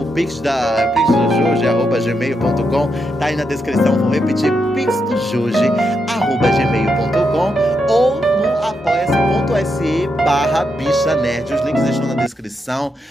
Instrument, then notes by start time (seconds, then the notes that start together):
upright piano
Already playing: D#2 C#3 D#3 G3 A#3 F4 G4
0.62 C#5
0.78 F5
0.96 A#5
1.08 A#2 F3 G#3 C#4
1.13 G#5
1.30 G5
1.45 F5
1.64 C#5
2.40 D#2 C#3 G3
2.45 F4
3.73 G#2 F#3 A#3
3.78 C4 C5
4.22 D#4
4.44 F#4
4.88 A#4
5.11 C5
5.51 F#3 G#3 A#3 D#5
5.78 F5
6.21 F#5
6.40 D#2 C#3 G3 F4 G5
6.87 F5
7.13 D#5
7.56 D5
7.79 C#5
8.23 D5
8.44 D#5
8.87 F5
9.07 D#2 C#3 G3 F4
9.12 G5
10.19 F5
10.43 D#5
10.86 C#5
11.10 D5
11.51 D#5
11.71 C3 A#3 C#4 E5
11.76 E3
12.18 F5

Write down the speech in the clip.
o Pix da Pix do Joji, arroba gmail.com, tá aí na descrição. Vou repetir: Pix do Joji, arroba gmail.com ou no apoia-se.se barra bicha nerd. Os links estão na descrição.